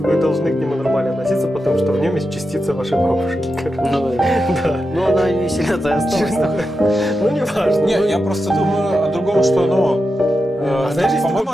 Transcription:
grand piano
Already playing: G2 D3 F4 A4 D5
0.04 G3 E4 A4 C5
0.47 C3
0.85 G3 E5
1.25 D5
1.29 C3
1.66 A4 A#4 D5
1.70 G2
2.13 D3
2.55 G3
2.92 F2 A#4 C5 F5
3.38 C3
3.78 A#3 F5
4.19 F2 C5 G5
4.65 C3
5.06 G3 G4 A#4 D#5
5.50 D#2
5.91 A#2 G5
6.36 D#3 D#5
6.79 G#2 G#4 C5 D#5
7.21 D#3 D5
7.64 G#3 G4 A#4 D#5
8.09 G2
8.50 D#3 G5
8.93 G3 D#5
9.34 C3 G4 A#4 D#5
9.68 D#5
9.76 G3 D5
10.19 D#4 G4 A#4 D5
10.61 D3
11.02 A#3 G5

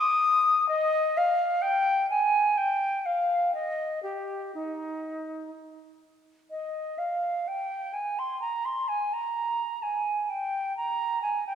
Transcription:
flute
0.00 D#6
0.68 D#5
1.17 F5
1.62 G5
2.10 G#5
2.57 G5
3.05 F5
3.54 D#5
4.02 G4
4.54 D#4
6.50 D#5
6.98 F5
7.47 G5
7.93 G#5
8.18 C6
8.41 A#5
8.65 C6
8.88 G#5
9.13 A#5
9.82 G#5
10.29 G5
10.77 A#5
11.22 G#5
11.46 G5

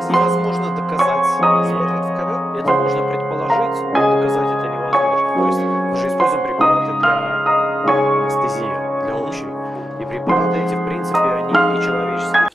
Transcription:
grand piano
Already playing: F2 F3 C4 F4 G#4 A#4 C5 F5 F#5 A#5 C6
0.09 F2 F3 C4 F4 G#4
0.14 C5 F#5 C6
0.99 C#5 G#5 C#6
1.39 F2 F3 C4 F4 G#4 D#6
1.43 D#5 A#5
2.64 C#2 G#3 C#4 F4 G#4 C6
2.69 C5 F#5
3.50 A#4 F5 A#5
3.92 C#2 G#3 C#4 F4 G#5
3.96 G#4 D#5
4.93 C#5 G#5 C#6
5.35 F#2 F#3 C4 F4 A#4
6.20 C5 F#5 C6
6.58 C#2 G#3 D#4 F4 G#4 D#6
6.62 D#5 A#5
7.03 F5 C6 F6
7.46 D#5 A#5 D#6
7.84 C#2 G#3 D#4 F4 C#6
7.88 G#4 C#5 G#5
10.27 F2 G#3 D#4 F4 G#4 C6
10.31 C5 F#5
11.14 D#5 A#5 D#6
11.51 F2 G#3 D#4 F4 G#4 F6
11.55 F5 C6
12.34 G#5 D#6 G#6

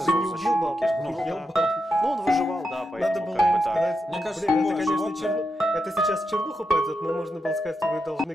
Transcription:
toy piano
0.08 E4 C#6
0.45 G#5
0.82 E5
1.19 F#5
1.56 E5 E6
1.91 G#5
2.27 C#4 F#5
2.65 A#5
3.02 E5
3.39 F#5 G#5
3.76 E5
4.13 A#5
4.48 D#4 G5
4.87 C#6
5.24 D#5
5.60 E5 E6
5.97 D#5 D#6
6.33 C#6
6.70 G#4 C#6
7.08 B4
7.45 D#5
7.82 E5 B5
8.19 C#4 A#5

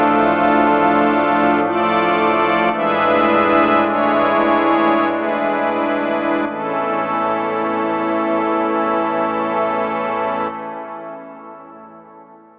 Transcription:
pipe organ
Already playing: A1 A2 F3 A3 D4 F4 A4
1.64 F4 A4 D5
2.73 A1 A2 E3 G#3 D4 G#4 B4 E5
3.87 E4 G#4 C#5
5.11 E4 G#4 B4
6.49 A1 E2 E3 A3 C#4 E4 A4

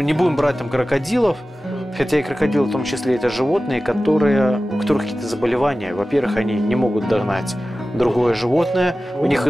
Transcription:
steel-string acoustic guitar
Already playing: B2 F#3 D#4 F#4 A#4
0.13 B2 A#4
0.53 D#4
0.90 F#4
1.28 D#4
1.64 F#3
2.02 F#4
2.39 G#2 B4
2.79 B3
3.16 D#4
3.55 B3
3.93 G#3
4.33 D#4
4.70 G#2 B4
5.09 B3
5.46 D#4
5.85 B3
6.24 G#3
6.63 D#4
7.00 B2 F#3 D#4 F#4 A#4
7.41 F#3
7.79 D#4
8.18 F#4
8.56 C#5
8.95 F#4
9.29 B2

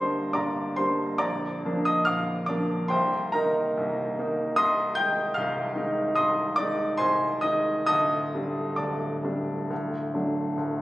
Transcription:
grand piano
Already playing: G1 G2 G3 A#3 D4 C5 D5 D#5 A#5 C6 D6 D#6
0.33 G1 G2 D5 A#5 D6
0.76 G3 A#3 D4 C5 C6
1.18 A#0 A#1 D5 A#5 D6
1.65 F3 A#3 D4
1.85 D#5 D#6
2.05 A#0 A#1 F5 D6 F6
2.46 F3 A#3 D4 D5 D6
2.88 C1 C2 C5 G5 C6
3.32 D#3 A#3 D#4 A#4 A#5
3.77 C1 C2
4.19 D#3 A#3 D#4
4.56 C1 C2 D#5 C6 D#6
4.95 D#3 G#3 D#4 G5 G6
5.34 C1 C2 F5 F6
5.75 D#3 G#3 D#4
6.15 C1 C2 D#5 C6 D#6
6.56 D#3 G#3 D#4 D5 D6
6.97 C1 C2 C5 G#5 C6
7.41 D#3 G#3 D#4 D#5 D#6
7.87 D1 D2 D#5 A5 D#6
8.34 G3 A3 D4
8.76 D1 D2 D5 A5 D6
9.23 G3 A3 D4
9.70 D1 D2
10.14 F#3 A3 D4
10.57 D1 D2

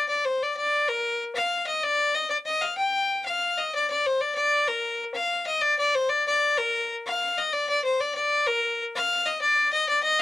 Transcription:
fiddle
0.08 D5
0.25 C5
0.42 D5
0.57 D5
0.88 A#4
1.35 F5
1.67 D#5
1.83 D5
2.15 D#5
2.30 D5
2.45 D#5
2.62 F5
2.77 G5
3.25 F5
3.58 D#5
3.75 D5
3.90 D5
4.06 C5
4.21 D5
4.35 D5
4.68 A#4
5.14 F5
5.46 D#5
5.61 D5
5.79 D5
5.95 C5
6.09 D5
6.27 D5
6.58 A#4
7.06 F5
7.38 D#5
7.53 D5
7.69 D5
7.84 C5
8.00 D5
8.15 D5
8.47 A#4
8.95 F5
9.26 D#5
9.41 D5
9.73 D#5
9.89 D5
10.03 D#5

